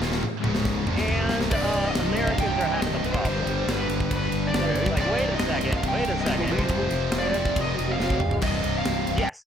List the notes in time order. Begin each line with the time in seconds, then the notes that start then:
0.00 D#1 D#2 A#2 D#3, snare
0.12 snare
0.23 mid tom
0.40 C#2 G#2 C#3, mid tom
0.44 C#1 C#2 G#2 C#3
0.55 snare
0.65 kick, snare
0.86 C1 C2 G2 C3, mid tom
0.98 snare
1.07 F1 F2 C3 F3, floor tom
1.28 C1 C2 G2 C3, snare
1.41 snare
1.51 C1 C2 G2 C3 D5, kick, crash
1.73 C1, ride
1.85 D#5
1.95 C1, snare, ride
2.16 C1, ride
2.27 F5, kick
2.37 C1 C2 G2 C3 G5, kick, ride
2.61 C1, ride
2.75 D#5
2.82 C1, snare, ride
3.03 C1 C2 G2 C3 C5, ride
3.14 kick
3.23 G1 G2 D3 G3, kick, ride
3.46 G1, ride
3.67 G1, snare, ride
3.72 B4
3.89 G1, ride
4.00 kick
4.10 G1 G2 D3 G3, kick, ride
4.17 B4
4.32 G1, ride
4.47 D5
4.53 G1 D5, snare, ride
4.75 G1 G2 D3 G3, ride
4.86 kick
4.95 C1 C2 G2 C3, kick, ride
5.01 D5
5.18 C1, ride
5.34 D#5
5.39 C1, snare, ride
5.61 C1, ride
5.73 F5, kick
5.83 C1 C2 G2 C3, kick, ride
5.89 G5
6.05 C1, ride
6.20 D#5
6.26 C1, snare, ride
6.47 F1 F2 C3 F3, ride
6.52 C5
6.59 kick
6.69 F1, kick, ride
6.91 F1, ride
7.12 F1, snare, ride
7.19 D5
7.34 F1 F2 C3 F3, ride
7.45 kick
7.56 F1, kick, ride
7.61 D#5
7.79 F1, ride
7.92 F5
7.98 F1 F2 C3 F3, snare
8.03 F5
8.10 kick
8.20 D1, mid tom
8.31 floor tom
8.42 C1 C2 G2 C3 D#5, kick, crash, splash
8.64 C1, ride
8.78 F5
8.85 C1, snare, ride
9.07 C1, ride
9.18 G5, kick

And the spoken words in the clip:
and uh, Americans are having a problem because Okay. it's like, wait a second, wait a so second. we've moved past the Civil War. yes,